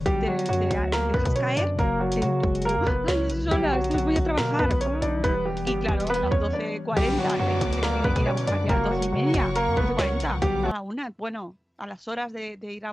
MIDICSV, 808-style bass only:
0, 0, Header, 1, 2, 480
1, 0, Start_track
1, 0, Key_signature, 2, "minor"
1, 0, Tempo, 431655
1, 66, Time_signature, 4, 2, 24, 8
1, 11914, End_track
2, 0, Start_track
2, 0, Title_t, "808-style bass"
2, 0, Program_c, 0, 38
2, 65, Note_on_c, 0, 35, 110
2, 296, Note_off_c, 0, 35, 0
2, 545, Note_on_c, 0, 42, 108
2, 776, Note_off_c, 0, 42, 0
2, 785, Note_on_c, 0, 38, 104
2, 1246, Note_off_c, 0, 38, 0
2, 1265, Note_on_c, 0, 42, 108
2, 1387, Note_off_c, 0, 42, 0
2, 1394, Note_on_c, 0, 47, 100
2, 1732, Note_off_c, 0, 47, 0
2, 1745, Note_on_c, 0, 42, 108
2, 1976, Note_off_c, 0, 42, 0
2, 1986, Note_on_c, 0, 30, 102
2, 2466, Note_on_c, 0, 49, 105
2, 2482, Note_off_c, 0, 30, 0
2, 2694, Note_off_c, 0, 49, 0
2, 2705, Note_on_c, 0, 30, 105
2, 3073, Note_on_c, 0, 42, 98
2, 3090, Note_off_c, 0, 30, 0
2, 3180, Note_off_c, 0, 42, 0
2, 3185, Note_on_c, 0, 30, 99
2, 3416, Note_off_c, 0, 30, 0
2, 3426, Note_on_c, 0, 37, 109
2, 3666, Note_on_c, 0, 34, 103
2, 3682, Note_off_c, 0, 37, 0
2, 3793, Note_on_c, 0, 37, 101
2, 3809, Note_off_c, 0, 34, 0
2, 3900, Note_off_c, 0, 37, 0
2, 3906, Note_on_c, 0, 35, 112
2, 4366, Note_off_c, 0, 35, 0
2, 4385, Note_on_c, 0, 35, 107
2, 4616, Note_off_c, 0, 35, 0
2, 4625, Note_on_c, 0, 35, 107
2, 4866, Note_on_c, 0, 47, 100
2, 4882, Note_off_c, 0, 35, 0
2, 5094, Note_off_c, 0, 47, 0
2, 5105, Note_on_c, 0, 42, 104
2, 5227, Note_off_c, 0, 42, 0
2, 5234, Note_on_c, 0, 35, 105
2, 5572, Note_off_c, 0, 35, 0
2, 5585, Note_on_c, 0, 35, 107
2, 5816, Note_off_c, 0, 35, 0
2, 5826, Note_on_c, 0, 28, 102
2, 6306, Note_on_c, 0, 31, 99
2, 6322, Note_off_c, 0, 28, 0
2, 6534, Note_off_c, 0, 31, 0
2, 6545, Note_on_c, 0, 28, 106
2, 6913, Note_on_c, 0, 40, 100
2, 6930, Note_off_c, 0, 28, 0
2, 7020, Note_off_c, 0, 40, 0
2, 7025, Note_on_c, 0, 40, 102
2, 7256, Note_off_c, 0, 40, 0
2, 7746, Note_on_c, 0, 35, 112
2, 7976, Note_off_c, 0, 35, 0
2, 8226, Note_on_c, 0, 42, 107
2, 8456, Note_off_c, 0, 42, 0
2, 8465, Note_on_c, 0, 38, 106
2, 8926, Note_off_c, 0, 38, 0
2, 8945, Note_on_c, 0, 42, 105
2, 9067, Note_off_c, 0, 42, 0
2, 9074, Note_on_c, 0, 47, 99
2, 9412, Note_off_c, 0, 47, 0
2, 9426, Note_on_c, 0, 42, 103
2, 9656, Note_off_c, 0, 42, 0
2, 9665, Note_on_c, 0, 30, 110
2, 10146, Note_on_c, 0, 49, 104
2, 10162, Note_off_c, 0, 30, 0
2, 10374, Note_off_c, 0, 49, 0
2, 10385, Note_on_c, 0, 30, 107
2, 10753, Note_on_c, 0, 42, 99
2, 10769, Note_off_c, 0, 30, 0
2, 10860, Note_off_c, 0, 42, 0
2, 10865, Note_on_c, 0, 30, 105
2, 11096, Note_off_c, 0, 30, 0
2, 11106, Note_on_c, 0, 37, 110
2, 11346, Note_on_c, 0, 34, 101
2, 11363, Note_off_c, 0, 37, 0
2, 11473, Note_on_c, 0, 37, 98
2, 11490, Note_off_c, 0, 34, 0
2, 11580, Note_off_c, 0, 37, 0
2, 11585, Note_on_c, 0, 35, 115
2, 11914, Note_off_c, 0, 35, 0
2, 11914, End_track
0, 0, End_of_file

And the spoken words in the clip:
te, te- te dejas caer en tu, ay, estoy sola, estoy, voy a trabajar, arr". y claro, a las 12.40, que hay gente que tiene que ir a buscar ya, 12 y media, 12.40, a la una, bueno, a las horas de, de ir a